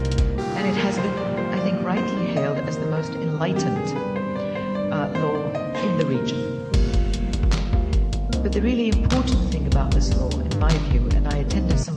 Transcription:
Already playing: C2 C3 A#3 C4 D#4 A#4
0.05 closed hi-hat
0.12 closed hi-hat
0.18 C2, kick, closed hi-hat
0.35 F3 G3 A#3 G4, downlifter
0.42 F4
0.58 G#4
0.77 A#4
0.97 C5
1.17 D5
1.35 G3 A#3 F4 C5
1.57 D5
1.94 D#3 A#3 C4 A#4 C5
2.00 D#4
2.17 D5
2.37 D#5
2.56 C5
2.96 A#4
3.53 G3 B3 D4 G4 B4
3.59 D4
3.76 G#4
3.96 B4
4.16 C5
4.36 D5
4.55 C5
4.75 D5
5.11 A#3 C4 D#4 C5
5.18 D#4
5.35 D5
5.55 D#5
5.75 C5
6.14 A#4
6.71 G1 G3 A#3, kick, closed hi-hat, crash, impact
6.78 F4
6.94 G1, kick, closed hi-hat
7.14 closed hi-hat
7.33 G1, closed hi-hat
7.43 G1, kick
7.52 snare, clap, closed hi-hat
7.71 D2 G3 A#3 F4, kick
7.93 G1, kick, closed hi-hat
8.13 G1, closed hi-hat
8.29 C2 A#3 C4, closed hi-hat
8.36 D#4
8.53 closed hi-hat
8.92 C2, kick, closed hi-hat
9.11 snare, clap, closed hi-hat
9.32 C2, kick, closed hi-hat
9.52 closed hi-hat
9.72 C2, kick, closed hi-hat
9.89 G1 G3 B3, kick, closed hi-hat
9.95 D4
10.11 D2, kick, closed hi-hat
10.31 closed hi-hat
10.51 G2, closed hi-hat
10.61 G1, kick
10.71 snare, clap, closed hi-hat
10.91 G1, kick
11.11 G1, kick, closed hi-hat
11.31 G1, closed hi-hat
11.47 C2 A#3 C4, closed hi-hat
11.53 D#4
11.70 C3, kick, closed hi-hat

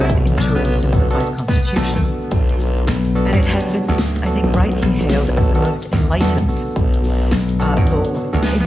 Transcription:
Already playing: B3 D4 F#4 A4
0.00 B1 E4
0.09 kick, closed hi-hat, shaker
0.27 closed hi-hat, shaker
0.37 B1 D4, shaker
0.55 B1 B3, shaker
0.65 B3, closed hi-hat, shaker
0.83 B1, closed hi-hat, shaker
0.93 B3 D4 F#4 A4, kick, shaker
1.10 B3 D4 F#4 A4, closed hi-hat, shaker
1.20 closed hi-hat, shaker
1.38 closed hi-hat, shaker
1.48 B3, kick, snare, shaker
1.66 B3, shaker
1.76 B1 A3 B3 D4 F#4 A4, snare, closed hi-hat, shaker
1.93 A3, kick, closed hi-hat, shaker
2.03 B3 D4 F#4 A4, shaker
2.21 shaker
2.31 B1, kick, closed hi-hat, shaker
2.49 closed hi-hat, shaker
2.59 shaker
2.77 shaker
2.87 B1, snare, closed hi-hat, shaker
3.04 closed hi-hat, shaker
3.15 B3 D4 F#4 A4, shaker
3.33 F#2 B3 D4 F#4 C#5, kick, closed hi-hat, shaker
3.42 closed hi-hat, shaker
3.59 closed hi-hat, shaker
3.69 shaker
3.88 D2 B3 D4 F#4 A4, shaker
3.98 snare, closed hi-hat, shaker
4.15 snare, closed hi-hat, shaker
4.26 B3 D4 F#4 A4, shaker
4.44 B1, shaker
4.53 kick, closed hi-hat, shaker
4.71 closed hi-hat, shaker
4.81 B1, snare, shaker
4.99 B1, shaker
5.09 snare, closed hi-hat, shaker
5.27 B1, closed hi-hat, shaker
5.37 B3 D4 F#4 A4, kick, shaker
5.55 B3 D4 F#4 A4, closed hi-hat, shaker
5.64 closed hi-hat, shaker
5.83 closed hi-hat, shaker
5.93 E2, kick, snare, shaker
6.11 shaker
6.21 B3 D4 F#4 A4, snare, closed hi-hat, shaker
6.38 kick, closed hi-hat, shaker
6.49 B3 D4 F#4 A4, shaker
6.66 shaker
6.76 B1, kick, closed hi-hat, shaker
6.94 closed hi-hat, shaker
7.04 shaker
7.21 shaker
7.31 B1, snare, closed hi-hat, shaker
7.49 closed hi-hat, shaker
7.59 B3 D4 F#4 A4, shaker
7.76 F#2 B3 D4 F#4 C#5, kick, closed hi-hat, shaker
7.87 closed hi-hat, shaker
8.05 closed hi-hat, shaker
8.14 shaker
8.33 D2 B3 D4 F#4 A4, shaker
8.43 B3, snare, closed hi-hat, shaker
8.60 B3, snare, closed hi-hat, shaker

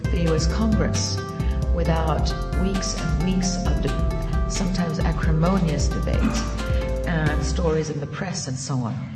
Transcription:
0.04 C2 C3 C5, kick, closed hi-hat
0.16 closed hi-hat
0.27 B1 E3 G4 E5, clap, closed hi-hat
0.38 C2, kick, closed hi-hat
0.50 C3 A4, closed hi-hat
0.61 closed hi-hat
0.72 G2 G3 G4, kick, closed hi-hat
0.95 A4, clap, closed hi-hat
1.06 closed hi-hat
1.17 G4, closed hi-hat
1.29 closed hi-hat
1.40 C2 C3 A4, kick, closed hi-hat
1.51 closed hi-hat
1.62 C2 C5, kick, closed hi-hat
1.85 C3 A4 F5, closed hi-hat
1.96 closed hi-hat
2.07 F3, closed hi-hat
2.19 F1, kick, closed hi-hat
2.30 C3 G4, closed hi-hat
2.42 closed hi-hat
2.53 F1 A3 F4, kick, open hi-hat
2.75 G4 E5, clap, closed hi-hat
2.86 closed hi-hat
2.98 F4 F5, clap, closed hi-hat
3.09 F1, kick, closed hi-hat
3.20 C3 A4 G5, closed hi-hat
3.31 closed hi-hat
3.43 C5 F5, closed hi-hat
3.65 E1 B2 E4, kick, closed hi-hat
3.77 closed hi-hat
3.88 G1 E3 G4 E5, clap, closed hi-hat
3.99 E1, kick, closed hi-hat
4.10 B2 A4, closed hi-hat
4.22 closed hi-hat
4.33 E1 G3 G4, kick, closed hi-hat
4.55 A4, clap, closed hi-hat
4.67 closed hi-hat
4.78 G4, closed hi-hat
4.90 closed hi-hat
5.01 E1 B2 A4, kick, closed hi-hat
5.12 closed hi-hat
5.23 A1 B4, kick, closed hi-hat
5.46 C3 A4 D5, closed hi-hat
5.57 closed hi-hat
5.68 E3, clap, closed hi-hat
5.80 A1, kick, closed hi-hat
5.91 C3 G4, closed hi-hat
6.02 C2, closed hi-hat
6.13 A1 A3 F4, kick, closed hi-hat
6.19 closed hi-hat
6.25 closed hi-hat
6.30 closed hi-hat
6.36 G4, clap, closed hi-hat
6.47 closed hi-hat
6.59 F4 C5, clap, closed hi-hat
6.66 A1, kick, closed hi-hat
6.74 closed hi-hat
6.81 C3 A4, closed hi-hat
6.89 closed hi-hat
6.96 closed hi-hat
7.04 C5, closed hi-hat
7.26 C2 C3 E3 G3 C4 G4 C5, kick, snare, open hi-hat

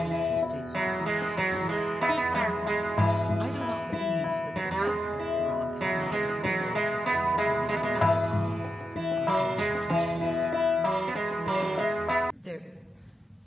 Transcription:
Already playing: E2 B2 E3
0.11 E4, tabla te
0.35 B2
0.43 tabla tin
0.74 F#3, tabla na
0.98 E3
1.06 G#3, tabla te
1.22 tabla te
1.37 F#3, tabla ke
1.54 tabla te
1.60 E3
1.69 G#3, tabla tin
2.01 B3, tabla na
2.09 D#4
2.17 B3
2.22 E2
2.35 G#3, tabla na
2.66 G#3, tabla na
2.84 B2
2.98 E3, tabla na, tabla ge
3.29 tabla ge
3.45 E3
3.61 tabla na
3.93 E4, tabla ke
4.06 E3
4.24 tabla na
4.56 F#3, tabla ke
4.67 E2
4.71 G#3, tabla te
4.87 tabla te
5.19 E4, tabla te
5.29 B2
5.51 tabla tin
5.81 F#3, tabla na
5.89 E3
6.12 G#3, tabla te
6.29 tabla te
6.43 F#3, tabla ke
6.50 E3
6.60 tabla te
6.75 G#3, tabla tin
7.06 B3, tabla na
7.12 E2
7.38 G#3, tabla na
7.69 G#3, tabla na
7.73 B2 B3
7.83 G#3
7.95 F#3
8.01 E3, tabla na, tabla ge
8.33 E3, tabla ge
8.64 tabla te
8.81 tabla te
8.96 E3 E4, tabla ke
9.11 tabla te
9.27 F#3, tabla na
9.56 E2 G#3, tabla ke
9.75 tabla te
9.89 E3, tabla te
10.17 B2
10.21 E4, tabla te
10.52 E4, tabla tin
10.77 E3
10.84 F#3, tabla na
11.08 B3
11.15 G#3, tabla te
11.31 tabla te
11.37 E3
11.46 F#3, tabla ke
11.62 tabla te
11.78 G#3, tabla tin
11.97 E2
12.08 B3, tabla na

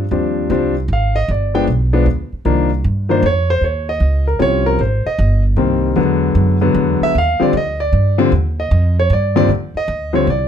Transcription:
0.11 D#2 F3 G3 C4 D4
0.50 C2 F3 G3 C4 D4
0.88 G#1
0.93 F5
1.16 D#5
1.28 G1 D5
1.54 F3 G#3 B3 D4 G5
1.67 B1
1.93 F3 G#3 B3 D4
2.06 D2
2.32 muted upright bass stroke
2.45 C2 D#3 F3 A#3 D4
2.84 G2
3.09 D#3 F3 A#3 D4 C5
3.23 F2 C#5
3.50 C5
3.61 D#2 C#5
3.89 D#5
4.00 C#2
4.27 A#4
4.39 C2 F3 G3 C4 C#4 C#5
4.66 A#4
4.79 G#1 C5
5.06 D#5, muted upright bass stroke
5.18 G1
5.56 C2 D#3 G3 A#3 C4
5.96 E2 D3 F#3 G#3 B3
6.35 F#2
6.61 D3 F#3 G#3 B3
6.74 E2
7.01 E5, muted upright bass stroke
7.15 D#2 F5
7.40 D3 F3 G3 C4 D5, muted upright bass stroke
7.53 D2
7.57 D#5
7.80 D5
7.93 G2
8.18 D3 F3 G3 C4
8.32 D#2
8.60 D#5
8.71 F2
8.99 C#5
9.10 G2 D5
9.35 D#2 D3 F3 G3 C4 D5
9.48 D#2
9.75 D#5, muted upright bass stroke
9.88 D2
10.13 D3 F3 G3 C4 C#5
10.27 C2 D5

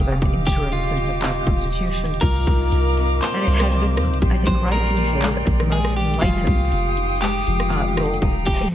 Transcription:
Already playing: F1 G4 F5 D#6
0.22 D#1 G4 D#5 D6, kick, closed hi-hat
0.47 D#1 G4, kick, closed hi-hat
0.72 F4, closed hi-hat
0.97 closed hi-hat
1.22 clap, closed hi-hat
1.47 D#1, kick, closed hi-hat
1.72 closed hi-hat
1.97 closed hi-hat
2.05 closed hi-hat
2.14 closed hi-hat
2.21 C2 F4 A#4 D#5 F5 D6, kick, closed hi-hat, crash
2.47 C2 D#4, kick, closed hi-hat
2.72 C2, closed hi-hat
2.97 C4, closed hi-hat
3.22 A#3 C5, clap, closed hi-hat
3.47 C2 C3, closed hi-hat
3.60 cross-stick
3.72 closed hi-hat
3.97 D#2 D#4, cross-stick, closed hi-hat
4.05 closed hi-hat
4.10 C2
4.14 closed hi-hat
4.22 A#1 G4 D5 G5 C6, kick, closed hi-hat
4.47 A#1 D4 C5, kick, closed hi-hat
4.72 A#4, closed hi-hat
4.97 A#3, closed hi-hat
5.22 G#3, clap, closed hi-hat
5.47 A#1 A#2, kick, closed hi-hat
5.60 cross-stick
5.72 G#4, closed hi-hat
5.85 cross-stick
5.97 D4 G4, closed hi-hat
6.05 closed hi-hat
6.14 closed hi-hat
6.21 F1 F4 G4 F5 G5 D#6, kick, closed hi-hat
6.47 C2 G4, kick, closed hi-hat
6.72 F1, closed hi-hat
6.97 D#4, closed hi-hat
7.21 G#3 G4, clap, closed hi-hat
7.46 F1 F3, closed hi-hat
7.60 cross-stick
7.72 closed hi-hat
7.96 G4, cross-stick, closed hi-hat
8.05 closed hi-hat
8.14 closed hi-hat
8.21 D#1 G4 G5 A#5 D#6, kick, closed hi-hat
8.47 D#1 G4, kick, closed hi-hat

